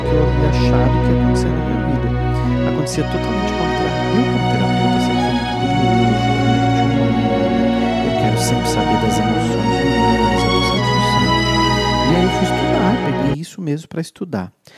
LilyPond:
<<
  \new Staff \with { instrumentName = "Violin section" } { \time 6/8 \key b \major \tempo 4. = 45 b'4. r4 cis''8 | dis''4. fis''4 gis''8 | fis''4. cis''4 e''8 | fis''4. ais''4 cis'''8 |
b''4. fis''4 r8 | }
  \new Staff \with { instrumentName = "Violin section" } { \time 6/8 \key b \major << { dis'4. dis'8 fis'8 e'8 | fis''2.~ | fis''4. fis''4.~ | fis''4. fis''4. |
dis''2. | } \\ { r2. | fis'4. dis'4. | fis'4. fis'4. | ais'4. ais'4. |
gis'2. | } >> }
  \new Staff \with { instrumentName = "Viola section" } { \clef bass \time 6/8 \key b \major << { fis'2~ fis'8. r16 | dis'4. b4. | cis'2. | dis'4. cis'4. |
b8 e'8 dis'2 | } \\ { dis16 fis16 b16 dis'16 b16 fis16 dis16 fis16 b16 dis'16 b16 fis16 | fis8 gis8 fis2 | fis8 gis8 ais2 | fis8 dis8 e8 fis4. |
gis4. fis4. | } >> }
  \new Staff \with { instrumentName = "Cello section" } { \clef bass \time 6/8 \key b \major b,2~ b,8. r16 | b,2. | ais,2. | ais,2. |
b,2. | }
  \new Staff \with { instrumentName = "Double bass section" } { \clef bass \time 6/8 \key b \major b,,2~ b,,8. r16 | b,,2. | ais,,2. | ais,,2. |
b,,2. | }
>>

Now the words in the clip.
que eu havia achado que ia acontecer na minha vida. Acontecia totalmente contrário. Eu, como terapeuta, sempre fui muito curioso da mente humana, eu quero sempre saber das emoções humanas, eu estou sempre fuçando. E aí eu fui estudar, peguei isso mesmo para estudar.